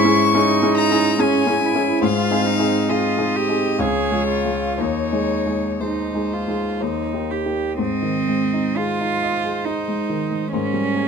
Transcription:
Already playing: grand piano G#2 C#4 E4 G#4, cello E4, violin C#6
0.04 grand piano C#4 E4 G#4
0.34 grand piano C#4 E4 G#4, cello D#4
0.62 grand piano C#4 E4 G#4
0.78 violin A#5
0.91 grand piano C#4 E4 G#4
1.19 grand piano C#4 E4 G#4, cello C#4, violin G#5
1.47 grand piano C#4 E4 G#4
1.63 cello E4
1.75 grand piano C#4 E4 G#4
2.01 grand piano G#2, cello F4, violin F5
2.31 grand piano C4 D#4 G#4
2.46 cello D#4
2.59 grand piano C4 D#4 G#4
2.89 grand piano C4 D#4 G#4, cello F4, violin D#5
3.18 grand piano C4 D#4 G#4
3.36 cello G4
3.48 grand piano C4 D#4 G#4
3.79 grand piano C#2, cello G#4, violin C#5
4.11 grand piano G#3 F4 G#4
4.28 cello F4
4.45 grand piano G#3 F4 G#4
4.78 grand piano D#2, cello D#4, violin C#5
5.12 grand piano G#3 D#4 G#4
5.46 grand piano G#3 D#4 G#4
5.80 grand piano G#3 D#4 G#4, cello D#4, violin C5
6.14 grand piano G#3 D#4 G#4
6.33 cello F4
6.48 grand piano G#3 D#4 G#4
6.81 grand piano D#2, cello D#4
7.13 grand piano A#3 D#4 G4
7.31 cello G4
7.45 grand piano A#3 D#4 G4
7.78 grand piano G#2, cello C4, violin D#5
8.02 grand piano D#3
8.28 grand piano G#3
8.53 grand piano D#4
8.76 cello F4, grand piano G#4, violin C5
9.00 grand piano D#4
9.23 grand piano D#5
9.44 grand piano G#4
9.65 cello D#4, grand piano D#4
9.88 grand piano G#3
10.09 grand piano D#3
10.31 grand piano G#3
10.52 grand piano G#2, cello C#4, violin A#4
10.73 grand piano G3
10.95 grand piano A#3, violin G#4

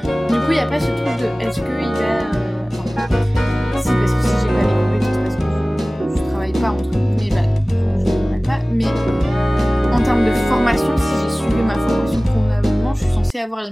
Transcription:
0.02 upright bass D#2, steel-string acoustic guitar D#3 F#3 C#4 F4, grand piano F#3 C#4 D#4 A#4 F5, ride
0.07 saxophone section A#3 F4 F#4 C#5
0.29 saxophone section C#4 F#4 A#4 D#5, snare, ride
0.40 steel-string acoustic guitar D#3 F#3 C#4 F4, hi-hat pedal
0.69 saxophone section F#3 C#4 F4 A#4
0.78 upright bass A#1, steel-string acoustic guitar D#3 F#3 C#4 F4, saxophone section F#3 C#4 F4 A#4, ride
1.05 trumpet section D#4 F#4 C#5 F5
1.17 steel-string acoustic guitar D#3 F#3 C#4 F4, cross-stick, hi-hat pedal, ride
1.21 saxophone section A#3 F4 F#4 C#5
1.43 saxophone section A#3 F4 F#4 C#5, ride
1.53 upright bass D#2, steel-string acoustic guitar D#3 F#3 C#4, trombone section A#3, saxophone section C#5, ride
1.58 trombone section F#3 D#4, saxophone section C#4 F#4 A#4 D#5, steel-string acoustic guitar F4
1.81 grand piano F#3 C#4 D#4 A#4 F5
1.94 steel-string acoustic guitar D#3 F#3 C#4 F4, hi-hat pedal, ride
2.19 muted upright bass stroke, ride
2.32 upright bass A#1, steel-string acoustic guitar D#3 F#3 C#4 F4, ride
2.70 steel-string acoustic guitar D#3 F#3 C#4 F4, snare, hi-hat pedal
2.85 snare
2.97 trumpet section F#4 A#4 B4 G#5, snare
3.08 upright bass G#1, trombone section D#3 F#3 B3, saxophone section F#3 A#3 D#4 B4, steel-string acoustic guitar G#3 B3 F#4 A#4, kick, crash
3.34 trombone section D#3 F#3 B3, saxophone section F#3 D#4 A#4 B4, kick, crash
3.47 steel-string acoustic guitar G#3 B3 F#4 A#4, hi-hat pedal
3.72 saxophone section A#3 D#4 F#4 C#5, trombone section C#4, ride
3.85 upright bass B1, trombone section F#3 B3 D#4, steel-string acoustic guitar G#3 B3 F#4 A#4, saxophone section B3 F#4 A#4 D#5, ride
4.12 ride
4.23 trombone section F#3 B3 D#4, steel-string acoustic guitar G#3 B3 F#4 A#4, grand piano G#3 B3 D#4 F#4 A#4, saxophone section B3 F#4 A#4 D#5, snare, hi-hat pedal, ride
4.48 trombone section D#3 F#3 C4, saxophone section A3 D#4 F#4 C5
4.61 upright bass G#1, steel-string acoustic guitar G#2 F#3 A3 C4, grand piano F#3 A3 C4 D#4 G#4, ride
5.00 steel-string acoustic guitar G#2 F#3 A3 C4, trombone section D#3 F#3 C4, saxophone section A3 D#4 F#4 C5, snare, hi-hat pedal, ride
5.26 ride
5.38 upright bass D#2, steel-string acoustic guitar G#2 F#3 A3 C4, trombone section C3 D#3 G#3, saxophone section F#3 C4 D#4 G#4, ride
5.77 steel-string acoustic guitar G#2 F#3 A3 C4, snare, hi-hat pedal, ride
6.00 grand piano E3 B3 C#4 D#4 F#4
6.15 upright bass C#2, steel-string acoustic guitar C#3 F#3 B3 E4, ride
6.54 steel-string acoustic guitar C#3 F#3 B3 E4, grand piano E3 B3 C#4 D#4 F#4, snare, hi-hat pedal, ride
6.79 ride
6.92 upright bass G#1, steel-string acoustic guitar C#3 F#3 B3 E4, ride
7.17 snare
7.30 upright bass G#1, steel-string acoustic guitar C#3 F#3 B3 E4, snare, hi-hat pedal, ride
7.56 ride
7.68 upright bass F#1, steel-string acoustic guitar F#2 E3 A#3 D#4, ride
8.05 steel-string acoustic guitar F#2 E3 A#3 D#4, grand piano E3 G#3 A#3 D#4 F#4, snare, hi-hat pedal, ride
8.43 upright bass A#1, steel-string acoustic guitar F#2 E3 A#3 D#4, ride
8.82 steel-string acoustic guitar F#2 E3 A#3 D#4, trombone section E3 A#3 C#4, saxophone section A#3 E4 G#4 C#5, hi-hat pedal
8.95 snare
9.06 grand piano D#3 G#3 B3 C#4 F#4, floor tom
9.20 upright bass B1, steel-string acoustic guitar B2 G#3 C#4 D#4, trombone section F#3 G#3 D#4, saxophone section C#4 F#4 G#4 D#5, kick, crash
9.57 steel-string acoustic guitar B2 G#3 C#4 D#4, snare, hi-hat pedal, ride
9.83 grand piano D#3 G#3 B3 C#4 F#4, ride
9.95 upright bass F#1, steel-string acoustic guitar B2 G#3 C#4 D#4, trombone section G#3 D#4 F#4, saxophone section G#4 F#5, ride
10.00 saxophone section D#4 C#5
10.34 steel-string acoustic guitar B2 G#3 C#4 D#4, grand piano D#3 G#3 B3 C#4 F#4, snare, hi-hat pedal, ride
10.72 upright bass D#2, steel-string acoustic guitar D#3 G3 C#4 E4, grand piano E3 A#3 C#4 D#4 G4, trombone section G3 A#3 D#4, saxophone section A#4 D#5, ride
10.76 saxophone section C#4 G4
10.97 trombone section G3 A#3 D#4, saxophone section C#4 G4 A#4 D#5, kick, crash
11.10 steel-string acoustic guitar D#3 G3 C#4 E4, hi-hat pedal
11.37 trombone section G3 A#3 C#4, saxophone section A#3 E4 G4 C#5, ride
11.47 upright bass A#1, steel-string acoustic guitar D#3 G3 C#4 E4, grand piano E3 A#3 C#4 D#4, trombone section G3 A#3 C#4, saxophone section A#3 E4 G4 C#5, ride
11.52 grand piano G4
11.74 trombone section G3 A#3 D#4, saxophone section C#4 G4 A#4 D#5, ride
11.87 steel-string acoustic guitar D#3 G3 C#4 E4, grand piano E3 A#3 C#4 D#4 A#4, snare, hi-hat pedal, ride
12.12 upright bass A#1, snare, ride
12.24 upright bass G#1, steel-string acoustic guitar G#2 F3 C4 D#4, ride
12.63 steel-string acoustic guitar G#2 F3 C4 D#4, grand piano F3 G#3 C4 D#4 G#4, snare, hi-hat pedal, ride
13.00 upright bass F1, steel-string acoustic guitar F3 A3 D#4 F#4, ride

